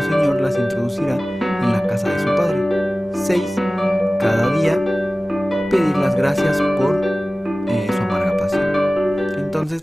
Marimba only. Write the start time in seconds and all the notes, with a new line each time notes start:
Already playing: E4
0.33 F#4
0.55 B4
0.98 E4
1.19 D5
1.42 B4
1.84 B4
2.06 E4
2.49 F#4
2.71 B4
3.14 E4
3.35 D5
3.57 B4
4.00 B4
4.21 E4
4.65 F#4
4.86 B4
5.30 E4
5.52 D5
5.73 B4
6.16 B4
6.38 E4
6.60 D4
6.81 F#4
7.03 B4
7.46 E4
7.67 D5
7.89 B4
8.32 B4
8.53 E4
8.75 D4
8.97 F#4
9.18 B4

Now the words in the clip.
Señor las introducirá en la casa de su Padre. Seis, cada día pedir las gracias por eh, su amarga pasión. Entonces,